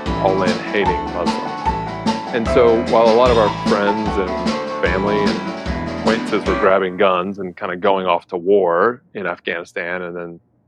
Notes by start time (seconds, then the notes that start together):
0.06 A1 A2 E3 G3 C#4 E4, kick, snare
0.26 A2 E3 G3 C#4 E4, snare
0.36 snare
0.45 A2 E3 F#3 G3 C#4 E4, snare, hi-hat pedal
0.66 A2 E3 G3 C#4 E4, muted upright bass stroke, snare
0.82 D2 G#5, kick, snare
0.86 D3 A3 C4 F#4 A5
1.06 D3 A3 C4 F#4 F#5, snare
1.25 D3 A3 B3 C4 F#4 A5, snare, hi-hat pedal
1.45 D3 A3 C4 F#4 F#5, muted upright bass stroke, snare
1.56 snare
1.61 G#5
1.66 A1 A2 E3 G3 C#4 E4 A5, kick, snare
1.86 A2 E3 G3 C#4 E4 F#5, snare
2.06 A2 E3 F#3 G3 C#4 E4 A5, snare, hi-hat pedal
2.26 A2 E3 G3 C#4 E4 F#5, muted upright bass stroke, snare
2.45 E1 E2 B2 E3 G#3 D4 E4 C5 E5, kick, snare
2.66 E2 B2 E3 G#3 D4 E4, snare
2.86 E2 C#3 E3 G#3 D4 E4, snare, hi-hat pedal
3.06 E2 B2 E3 G#3 D4 E4, muted upright bass stroke, snare
3.25 A1 A2 E3 G3 C#4 E4, kick, snare, crash
3.43 E4 A#5, snare
3.47 A2 E3 G3 C#4 B5
3.56 snare
3.66 A2 E3 F#3 G3 C#4 E4, snare, hi-hat pedal
3.85 A2 F#3 G3 C#4 E4 A5, muted upright bass stroke, snare
3.96 snare
4.06 D2 D3 A3 C4 F#4 F#5, kick, snare
4.26 D3 A3 B3 C4 F#4 E5, snare
4.36 snare
4.46 D3 A3 C4 F#4 C5, snare, hi-hat pedal
4.66 D3 A3 C4 F#4, muted upright bass stroke, snare
4.86 A1 A2 E3 G3 C#4 E4, kick, snare
5.05 A2 E3 G3 C#4 E4, snare
5.16 snare
5.25 A2 E3 F#3 G3 C#4 E4, snare, hi-hat pedal
5.46 A2 F#3 G3 C#4 E4, muted upright bass stroke, snare
5.56 snare
5.65 E1 E2 B2 E3 G#3 D4 E4, kick, snare
5.86 E2 C#3 E3 G#3 D4 E4, snare
5.96 snare
6.06 E2 B2 E3 G#3 D4 E4, snare, hi-hat pedal
6.25 E2 B2 E3 G#3 D4 E4, muted upright bass stroke, snare
6.46 A1 A2 E3 G3 C#4 E4 G4 C#5, kick, ride bell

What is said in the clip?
all in hating Muslims. And so while a lot of our friends and family and acquaintances were grabbing guns and kind of going off to war in Afghanistan and then